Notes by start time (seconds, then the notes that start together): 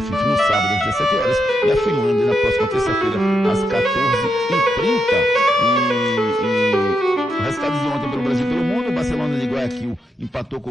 Already playing: A3
0.13 D5
0.39 E5
0.53 F#5
0.81 E5
0.95 D5
1.22 C5
1.49 B4
1.62 G#4
1.77 A4
2.04 G#4
2.32 B4
2.59 A4
2.72 G4
2.86 E4
3.01 F#4
3.15 G3
3.45 A4
3.71 B4
3.85 C#5
4.13 B4
4.25 A#4
4.52 C#5
4.67 B4
4.81 A#4
5.08 B4
5.35 C#5
5.47 D5
5.76 C#5
5.90 B4
6.17 A4
6.45 B4
6.73 G4
7.01 F#4
7.17 D4
7.30 E4
7.59 D4
8.04 C#4
8.19 B3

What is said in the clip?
FIFA no sábado às 17 horas. E a Finlândia na próxima terça-feira às 14h30. E, e o resultado de ontem pelo Brasil e pelo mundo, o Barcelona de Guayaquil empatou com